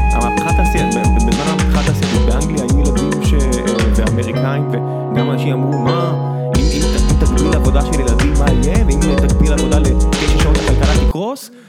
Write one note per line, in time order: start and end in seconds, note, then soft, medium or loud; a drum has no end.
0.00 0.55 F#3 medium
0.00 2.12 F#3 medium
0.00 0.55 D#4 medium
0.00 2.12 D#4 medium
0.00 0.56 G#4 medium
0.00 2.12 G#4 medium
0.00 0.56 A#4 medium
0.00 1.84 G#5 loud
0.10 shaker medium
0.21 high conga medium
0.21 shaker medium
0.37 cross-stick medium
0.37 high conga medium
0.37 shaker medium
0.49 kick medium
0.49 shaker medium
0.65 high conga medium
0.65 shaker medium
0.75 1.31 F#3 medium
0.75 1.32 D#4 medium
0.75 1.32 G#4 medium
0.75 1.33 A#4 loud
0.75 high conga medium
0.75 low conga medium
0.75 shaker medium
0.91 shaker medium
1.04 kick loud
1.04 shaker medium
1.20 shaker medium
1.32 snare medium
1.32 high conga medium
1.32 shaker loud
1.46 2.01 F#3 medium
1.46 2.02 D#4 medium
1.46 2.02 G#4 medium
1.46 2.03 A#4 medium
1.46 shaker medium
1.59 kick medium
1.59 clap medium
1.59 shaker medium
1.74 cross-stick medium
1.74 snare medium
1.74 high conga medium
1.74 shaker medium
1.87 cross-stick medium
1.87 mid tom medium
1.87 low conga medium
1.87 shaker medium
2.02 snare medium
2.02 shaker soft
2.13 2.81 G#3 medium
2.13 4.32 G#3 medium
2.13 4.32 B3 medium
2.13 6.38 F#4 medium
2.13 2.81 F#4 medium
2.13 2.82 A#4 medium
2.13 2.82 B4 loud
2.13 kick loud
2.13 low conga medium
2.13 shaker medium
2.30 shaker medium
2.41 high conga medium
2.41 shaker medium
2.57 high conga medium
2.57 shaker medium
2.69 kick medium
2.69 shaker medium
2.85 high conga medium
2.85 shaker medium
2.95 3.51 G#3 medium
2.95 3.52 F#4 medium
2.95 3.52 A#4 medium
2.95 3.53 C#5 loud
2.95 high conga medium
2.95 low conga medium
2.95 shaker medium
3.12 cross-stick medium
3.12 shaker medium
3.24 kick loud
3.24 shaker medium
3.40 shaker medium
3.52 high conga medium
3.52 shaker medium
3.66 4.21 G#3 medium
3.66 4.22 F#4 medium
3.66 4.23 A#4 medium
3.66 3.74 C5 medium
3.66 shaker medium
3.75 4.26 C#5 loud
3.79 kick medium
3.79 clap medium
3.79 shaker medium
3.94 high conga medium
3.94 shaker medium
4.07 cross-stick loud
4.07 mid tom loud
4.07 low conga medium
4.07 shaker medium
4.22 shaker soft
4.33 5.01 C#3 medium
4.33 6.38 C#3 medium
4.33 5.02 B3 medium
4.33 6.38 B3 medium
4.33 6.38 D#4 medium
4.33 5.02 F#4 medium
4.33 5.03 D#5 medium
5.16 5.71 C#3 medium
5.16 5.72 B3 medium
5.16 5.73 F#4 medium
5.16 5.73 A#4 medium
5.72 5.86 G#5 medium
5.86 6.42 C#3 medium
5.86 6.42 B3 medium
5.86 5.93 F4 medium
5.86 6.43 B4 loud
5.86 5.99 F#5 medium
5.94 6.46 F#4 medium
6.00 6.51 D#5 medium
6.53 6.92 G#1 loud
6.53 6.77 G#3 medium
6.53 8.46 G#3 medium
6.53 8.46 B3 medium
6.53 6.77 F#4 medium
6.53 8.46 F#4 medium
6.53 6.78 A#4 medium
6.53 6.78 B4 medium
6.53 kick loud
6.53 crash loud
6.53 shaker medium
6.71 shaker medium
6.81 7.27 G#3 medium
6.81 7.27 F#4 medium
6.81 7.28 A#4 medium
6.81 7.28 B4 loud
6.81 shaker medium
6.98 7.21 F#1 medium
6.98 shaker medium
7.09 kick medium
7.09 shaker medium
7.25 7.49 B1 medium
7.25 shaker medium
7.36 8.25 G#3 medium
7.36 8.26 F#4 medium
7.36 8.26 A#4 medium
7.36 7.45 B4 medium
7.36 shaker medium
7.45 8.30 C#5 loud
7.52 7.63 B1 medium
7.52 cross-stick loud
7.52 shaker medium
7.65 8.02 G#1 loud
7.65 kick loud
7.65 shaker medium
7.80 shaker medium
7.93 shaker loud
8.08 8.42 G#1 medium
8.08 shaker medium
8.20 kick loud
8.20 clap medium
8.20 shaker medium
8.35 shaker medium
8.46 8.71 F#1 loud
8.46 8.92 F#3 medium
8.46 10.93 F#3 medium
8.46 8.92 D#4 medium
8.46 10.93 D#4 medium
8.46 10.93 G#4 medium
8.46 8.93 G#4 medium
8.46 8.93 A#4 loud
8.46 cross-stick loud
8.46 mid tom loud
8.46 shaker medium
8.63 shaker medium
8.75 9.12 F#1 loud
8.75 kick loud
8.75 shaker medium
8.91 shaker medium
9.01 9.47 F#3 medium
9.01 9.47 D#4 medium
9.01 9.48 G#4 medium
9.01 9.11 B4 medium
9.01 shaker medium
9.11 9.52 C#5 loud
9.17 9.47 A#1 medium
9.17 cross-stick medium
9.17 shaker medium
9.29 kick medium
9.29 shaker medium
9.45 9.69 F#1 medium
9.45 shaker medium
9.56 10.45 F#3 medium
9.56 10.46 D#4 medium
9.56 10.47 G#4 medium
9.56 10.47 A#4 loud
9.56 shaker medium
9.72 9.86 A#1 loud
9.72 shaker medium
9.85 10.22 G#1 medium
9.85 kick loud
9.85 shaker medium
10.00 shaker medium
10.13 snare medium
10.13 shaker loud
10.28 10.38 F#1 medium
10.28 shaker medium
10.40 10.64 G#1 loud
10.40 kick loud
10.40 clap medium
10.40 shaker medium
10.55 cross-stick medium
10.55 snare medium
10.55 shaker medium
10.67 10.81 G#1 loud
10.67 cross-stick loud
10.67 mid tom loud
10.67 shaker medium
10.83 10.93 A#1 medium
10.83 snare medium
10.83 shaker medium
10.94 11.11 G#1 loud
10.94 11.11 G#3 medium
10.94 11.11 B3 medium
10.94 11.11 F#4 medium
10.94 11.11 A#4 medium
10.94 11.11 B4 medium
10.94 kick loud
10.94 shaker medium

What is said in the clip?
המהפכה התעשייתית, בזמן המהפכה התעשייתית באנגליה היו ילדים ש... ואמריקאים וגם אנשים אמרו, מה, אם, אם, אם תגביל עבודה של ילדים מה יהיה, ואם תגביל עבודה לתשע שעות הכלכלה תקרוס,